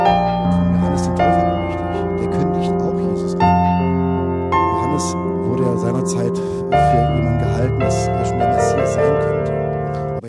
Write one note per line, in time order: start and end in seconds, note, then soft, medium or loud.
0.05 3.38 A#1 soft
0.05 1.14 D5 medium
0.05 1.18 G5 medium
0.45 1.04 F2 soft
0.82 1.41 F3 soft
1.19 1.56 E3 soft
1.19 3.39 D5 medium
1.19 3.40 F5 medium
1.57 2.16 F3 soft
1.94 2.31 G3 soft
2.32 2.90 F3 soft
2.68 3.05 G3 soft
3.04 3.42 F3 soft
3.40 6.67 F2 soft
3.40 4.49 F5 medium
3.40 4.52 A5 medium
3.79 4.38 C3 soft
4.17 4.75 F3 soft
4.52 4.89 E3 soft
4.52 6.68 A5 medium
4.52 6.71 C6 medium
4.89 5.47 F3 soft
5.25 5.62 G3 soft
5.60 6.20 F3 soft
6.00 6.36 G3 soft
6.37 6.72 F3 soft
6.72 10.20 D2 soft
6.72 7.80 D5 medium
6.72 7.83 F5 medium
7.09 7.68 A2 soft
7.45 8.05 G3 soft
7.80 8.20 F3 soft
7.80 8.35 C5 soft
7.80 8.38 E5 medium
8.21 8.83 G3 soft
8.40 8.56 D5 soft
8.40 8.59 F5 medium
8.58 9.00 A3 soft
8.58 8.78 A#4 soft
8.58 8.78 D5 medium
8.78 8.98 C5 soft
8.78 8.99 E5 medium
8.98 9.67 G3 soft
8.98 10.20 A4 medium
8.98 10.20 D5 medium
9.40 9.84 A3 soft
9.84 10.20 G3 soft